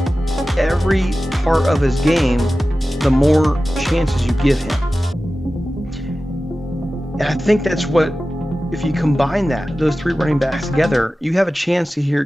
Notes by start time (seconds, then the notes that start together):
Already playing: F3 C4 G#4 F5 G5
0.06 F3, kick, closed hi-hat, shaker
0.17 F3
0.28 F1, open hi-hat, shaker
0.38 C#4, closed hi-hat, shaker
0.49 F3, kick, clap, closed hi-hat, shaker
0.59 C4
0.70 F2 G#3, kick, open hi-hat, shaker
0.80 closed hi-hat, shaker
0.91 kick, closed hi-hat, shaker
1.01 F3, clap
1.12 F1, open hi-hat, shaker
1.23 closed hi-hat, shaker
1.33 kick, clap, closed hi-hat, shaker
1.44 F4
1.54 F2, open hi-hat, shaker
1.65 closed hi-hat, shaker
1.75 F3, kick, closed hi-hat, shaker
1.86 F3
1.96 F1, open hi-hat, shaker
2.07 C#4, closed hi-hat, shaker
2.18 F3, kick, clap, closed hi-hat, shaker
2.28 C4
2.39 F2 G#3, open hi-hat, shaker
2.49 closed hi-hat, shaker
2.60 kick, closed hi-hat, shaker
2.71 F3
2.81 F1, open hi-hat, shaker
2.92 closed hi-hat, shaker
3.02 kick, clap, closed hi-hat, shaker
3.13 F4
3.23 F2, open hi-hat, shaker
3.34 closed hi-hat, shaker
3.44 F3, kick, closed hi-hat, shaker
3.55 F3
3.65 F1, open hi-hat, shaker
3.76 C#4, closed hi-hat, shaker
3.87 F3, kick, clap, closed hi-hat, shaker
3.97 C4
4.08 F2 G#3, kick, open hi-hat, shaker
4.18 closed hi-hat, shaker
4.29 kick, closed hi-hat, shaker
4.40 F3, clap
4.50 F1, open hi-hat, shaker
4.61 closed hi-hat, shaker
4.71 kick, clap, closed hi-hat, shaker
4.82 F4
4.92 F2, open hi-hat, shaker
5.03 open hi-hat, shaker
5.13 F1 F3 C4, sub drop
5.24 F3
5.34 F5, closed hi-hat
5.45 C#4, closed hi-hat, mid tom
5.53 F3 G#4, closed hi-hat
5.66 C4
5.77 G#3, closed hi-hat
5.87 G#5, closed hi-hat
5.98 closed hi-hat
6.08 F3
6.19 closed hi-hat
6.30 closed hi-hat, mid tom
6.40 closed hi-hat
6.51 F4
6.61 closed hi-hat
6.72 closed hi-hat, mid tom
6.82 F3, closed hi-hat
6.93 F3
7.04 closed hi-hat
7.14 C#4, closed hi-hat, mid tom
7.25 F3, closed hi-hat
7.35 C4
7.46 G#3, closed hi-hat
7.56 closed hi-hat
7.67 closed hi-hat
7.77 F3
7.88 closed hi-hat
7.99 closed hi-hat, mid tom
8.09 closed hi-hat
8.20 F4
8.30 closed hi-hat
8.41 closed hi-hat, mid tom
8.51 F3, closed hi-hat
8.62 F3
8.73 closed hi-hat
8.83 C#4, closed hi-hat, mid tom
8.94 F3, closed hi-hat
9.04 C4
9.15 G#3, closed hi-hat
9.25 closed hi-hat
9.36 closed hi-hat
9.47 F3
9.57 closed hi-hat
9.68 closed hi-hat, mid tom
9.78 closed hi-hat
9.89 F4
9.99 closed hi-hat
10.10 closed hi-hat, mid tom
10.20 F3, closed hi-hat
10.31 F3
10.42 closed hi-hat
10.52 C#4, closed hi-hat, mid tom
10.63 F3, closed hi-hat
10.73 C4
10.84 G#3, closed hi-hat
10.94 closed hi-hat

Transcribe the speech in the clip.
every part of his game the more chances you give him and i think that's what if you combine that those three running backs together you have a chance to hear